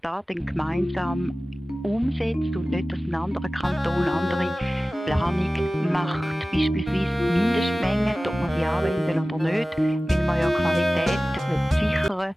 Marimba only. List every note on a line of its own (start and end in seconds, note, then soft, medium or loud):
0.73 0.97 F4 medium
1.05 1.54 C4 soft
1.70 1.94 C#4 medium
2.34 2.59 D#4 medium
2.66 3.16 C4 medium
3.31 3.56 C#4 medium
3.96 4.21 F4 medium
4.29 4.78 C5 medium
4.93 5.18 C#4 medium
5.58 5.83 G4 medium
5.90 6.39 C#4 medium
6.55 6.80 D#4 medium
7.19 7.44 F4 medium
7.52 8.01 C4 medium
8.16 8.41 C#4 medium
8.81 9.06 G4 medium
9.13 9.62 C#4 medium
9.78 10.02 D#4 medium
10.42 10.67 F4 medium
10.75 11.24 C5 medium
11.39 11.64 C#3 medium
12.04 12.08 G4 medium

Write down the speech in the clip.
da dann gemeinsam umsetzt und nicht, dass ein anderer Kanton andere Planung macht. Beispielsweise Mindestmengen, ob man die anwenden oder nicht, weil man ja Qualität sichern